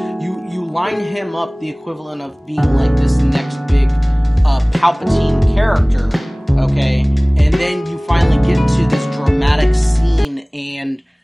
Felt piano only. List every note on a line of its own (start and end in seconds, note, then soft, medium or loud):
0.00 2.22 F#3 medium
0.00 2.24 A3 medium
0.00 2.26 E4 medium
0.00 2.32 G#5 medium
2.58 5.01 D3 medium
2.62 5.03 B3 medium
2.66 5.05 C#4 medium
2.71 2.76 G#4 medium
2.77 5.11 A4 medium
5.01 7.80 F#3 medium
5.06 7.82 A3 medium
5.10 7.84 E4 medium
5.14 7.86 G#4 medium
8.16 8.27 C#3 medium
8.20 10.25 D3 medium
8.20 10.25 B3 medium
8.25 10.25 C#4 medium
8.29 10.25 A3 medium